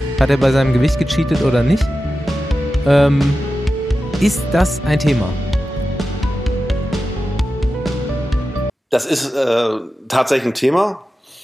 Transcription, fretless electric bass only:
0.00 0.11 B1 medium
0.18 0.35 B1 medium
0.42 0.58 B1 medium
0.65 0.81 B1 medium
0.88 1.04 B1 medium
1.11 1.28 B1 loud
1.35 1.51 B1 loud
1.58 1.74 B1 medium
1.81 1.97 D2 loud
2.04 2.21 D2 loud
2.28 2.44 D2 loud
2.51 2.67 D2 medium
2.74 2.91 D2 loud
2.97 3.14 D2 loud
3.21 3.44 D2 loud
3.44 3.77 B1 medium
3.91 4.07 B1 loud
4.14 4.30 B1 medium
4.37 4.53 B1 medium
4.60 4.77 B1 medium
4.83 5.00 B1 loud
5.07 5.23 B1 loud
5.30 5.63 F#1 medium
5.77 5.93 F#1 loud
6.00 6.16 F#1 loud
6.23 6.39 F#1 medium
6.46 6.63 F#1 medium
6.70 6.86 F#1 loud
6.93 7.09 F#1 medium
7.16 7.39 F#1 medium
7.39 7.56 B1 medium
7.63 7.79 B1 loud
7.86 8.02 B1 medium
8.09 8.25 B1 loud
8.32 8.49 B1 medium
8.56 8.70 B1 loud

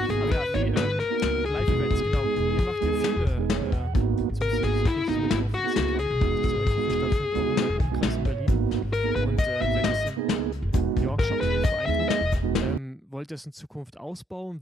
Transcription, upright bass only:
0.09 0.29 G#1 medium
0.55 0.75 G#1 medium
0.77 0.98 G#1 medium
1.22 1.53 C#2 medium
1.57 1.67 G#1 medium
1.68 1.78 E1 medium
1.91 2.01 E1 medium
2.02 2.23 G#1 medium
2.36 2.57 E1 medium
2.82 3.02 D#2 medium
3.16 3.57 E1 medium
3.61 3.92 E2 medium
3.95 4.15 G#1 loud
4.18 4.28 G#1 medium
4.29 4.60 G#1 medium
4.63 4.83 G#1 medium
5.09 5.29 G#1 medium
5.31 5.51 G#1 medium
5.76 6.07 C#2 medium
6.11 6.21 B1 medium
6.21 6.32 E1 medium
6.44 6.54 E1 medium
6.55 6.76 G#1 medium
6.90 7.10 E1 medium
7.35 7.55 D#2 medium
7.69 7.79 E1 medium
7.80 8.00 B1 medium
8.03 8.23 A#1 medium
8.25 8.45 G#1 medium
8.48 8.68 G#1 medium
8.71 8.81 G#1 medium
8.82 9.13 G#1 medium
9.16 9.36 G#1 medium
9.61 9.81 G#1 medium
9.83 10.04 G#1 medium
10.28 10.59 C#2 medium
10.62 10.73 F#1 medium
10.74 10.84 E1 medium
10.97 11.07 E1 medium
11.08 11.28 G#1 medium
11.42 11.62 E1 medium
11.87 12.07 D#2 medium
12.21 12.62 E1 medium
12.66 12.78 E2 medium

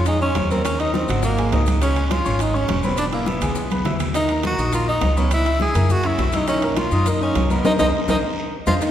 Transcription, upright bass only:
0.00 0.33 F2 medium
0.36 1.03 D#2 medium
1.09 1.49 G#1 medium
1.52 2.20 C#2 medium
2.26 2.66 G#1 loud
2.69 3.37 E1 medium
3.41 3.82 B1 medium
3.85 4.53 D#2 medium
4.57 4.99 A#1 medium
5.02 5.70 C#2 medium
5.75 6.16 F#2 medium
6.18 6.86 B1 medium
6.92 7.33 F#2 medium
7.35 7.63 C2 medium
7.66 7.76 C2 medium
7.80 7.91 C2 medium
8.08 8.19 C2 medium
8.67 8.78 F2 medium

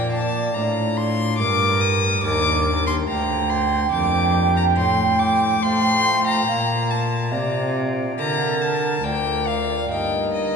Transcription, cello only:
0.00 0.53 A#2 medium
0.55 1.41 A2 medium
1.40 2.23 G2 medium
2.23 3.06 D#2 medium
3.07 3.90 D2 medium
3.92 4.79 F2 medium
4.77 5.62 A2 medium
5.62 6.46 A3 medium
6.47 7.34 A#2 medium
7.32 8.17 C3 medium
8.17 9.02 D3 medium
9.03 9.88 D2 medium
9.89 10.56 G2 medium

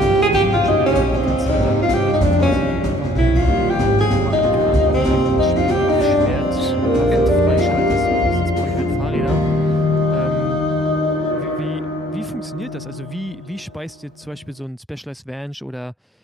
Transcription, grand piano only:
0.00 0.17 G#3 medium
0.00 0.17 C4 medium
0.00 0.17 D#4 medium
0.00 0.17 F4 medium
0.00 0.17 G4 medium
0.64 1.11 G#3 medium
0.64 1.11 A#3 medium
0.64 1.11 C#4 medium
0.64 1.11 E4 medium
0.64 1.11 F#4 medium
1.58 1.75 G#3 medium
1.58 1.75 A#3 medium
1.58 1.76 C4 medium
1.58 1.76 D#4 medium
1.58 1.76 G4 medium
2.40 2.51 G#3 medium
2.40 2.51 A#3 medium
2.40 2.51 B3 medium
2.40 2.51 D4 medium
2.40 2.52 F#4 medium
3.47 3.94 G3 medium
3.47 3.94 A#3 medium
3.47 3.94 C4 medium
3.47 3.94 D#4 medium
3.47 3.95 F4 medium
4.42 4.89 G3 medium
4.42 4.89 A#3 medium
4.42 4.89 C4 medium
4.42 4.89 D#4 medium
4.42 4.89 F4 medium
5.06 5.37 G3 medium
5.06 5.37 A#3 medium
5.06 5.37 C4 medium
5.06 5.37 D#4 medium
5.06 5.37 F4 medium
5.88 5.98 A#3 medium
5.88 5.98 D4 medium
5.88 5.98 F4 medium
5.88 5.98 G4 medium
6.20 6.30 G#3 medium
6.20 6.30 C4 medium
6.20 6.30 D#4 medium
6.20 6.30 G4 medium
6.82 7.11 G#3 medium
6.82 7.11 C4 medium
6.82 7.12 D4 medium
6.82 7.12 F4 medium
7.15 7.55 G#3 medium
7.15 7.55 C4 medium
7.15 7.56 D#4 medium
7.15 7.56 G4 medium
7.78 7.88 A#3 medium
7.78 7.88 D4 medium
7.78 7.89 F4 medium
7.78 7.89 G4 medium
8.10 8.21 G#3 medium
8.10 8.21 C4 medium
8.10 8.22 D#4 medium
8.10 8.22 G4 medium
8.78 8.90 G#3 medium
8.78 8.90 C4 medium
8.78 8.90 D4 medium
8.78 8.90 F4 medium
9.12 9.24 D#2 medium
9.12 9.26 G3 medium
9.12 9.62 A#3 medium
9.12 9.27 C4 medium
9.12 9.27 F4 medium
9.26 13.00 D#2 medium
9.26 13.00 D#3 medium
9.26 13.01 G3 medium
9.26 13.01 C4 medium
9.26 13.01 F4 medium

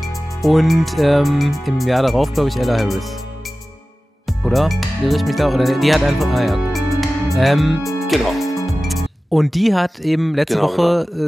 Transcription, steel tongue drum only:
4.44 4.50 F#3 loud
4.56 4.70 F#3 medium
4.99 5.09 C#4 medium
5.11 5.52 A4 medium
5.54 5.61 C#4 loud
5.82 5.88 F#3 medium
6.36 6.47 C#4 medium
6.48 6.90 A4 medium
6.91 6.98 C#4 loud
7.19 7.26 F#3 loud
7.31 7.46 F#3 medium
7.74 7.85 C#4 medium
7.86 8.28 A4 medium
8.29 8.36 C#4 medium
8.57 8.64 F#3 loud
8.69 8.83 E3 medium

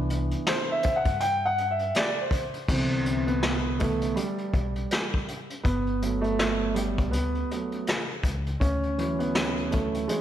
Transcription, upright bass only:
0.00 0.32 C2 loud
1.05 1.91 G2 medium
2.68 4.13 C2 medium
4.54 4.83 B1 medium
5.65 7.13 G1 medium
7.13 7.43 D2 medium
8.23 8.53 C#2 medium
8.61 10.05 D2 medium

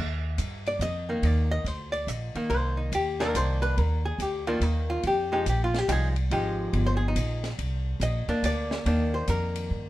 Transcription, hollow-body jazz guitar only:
0.68 0.81 D5 medium
0.82 1.08 D#5 medium
1.09 1.63 D#3 medium
1.09 1.63 A#3 medium
1.25 1.51 D5 medium
1.51 1.67 D#5 medium
1.67 1.92 C5 medium
1.92 2.09 D5 medium
2.09 2.35 D#5 medium
2.35 2.90 D#3 medium
2.35 2.90 A#3 medium
2.50 2.77 C5 medium
2.77 2.92 D#4 soft
2.95 3.20 G4 medium
3.20 3.74 D#3 medium
3.20 3.75 A#3 medium
3.20 3.75 D4 medium
3.20 3.35 A#4 medium
3.36 3.62 C5 medium
3.62 3.79 B4 medium
3.79 4.05 A#4 medium
4.05 4.22 G#4 medium
4.22 4.47 G4 medium
4.47 5.02 D#3 medium
4.47 5.02 A#3 medium
4.47 4.63 D4 medium
4.47 4.62 F4 medium
4.63 4.89 D#4 medium
4.90 5.04 F4 medium
5.07 5.33 G4 medium
5.32 5.45 F3 medium
5.32 5.46 G#3 medium
5.32 5.46 D#4 medium
5.32 5.46 G4 medium
5.32 5.47 G#4 medium
5.49 5.62 G4 medium
5.64 5.78 F4 medium
5.78 5.88 G4 medium
5.88 6.13 F3 medium
5.88 6.14 G#3 medium
5.88 6.14 D#4 medium
5.88 5.92 G4 medium
5.92 6.08 G#4 medium
6.31 7.50 F3 medium
6.31 7.50 G#3 medium
6.31 7.07 D#4 medium
6.31 6.86 G4 medium
6.87 6.96 C5 medium
6.97 7.06 G#4 medium
7.08 7.48 D#4 medium
8.03 8.41 D#5 medium
8.29 8.83 A#3 medium
8.29 8.83 D4 medium
8.45 9.10 D5 medium
8.86 9.89 D#3 medium
8.86 9.89 A#3 medium
8.86 9.89 D4 medium
9.14 9.28 C5 medium
9.30 9.89 A#4 medium

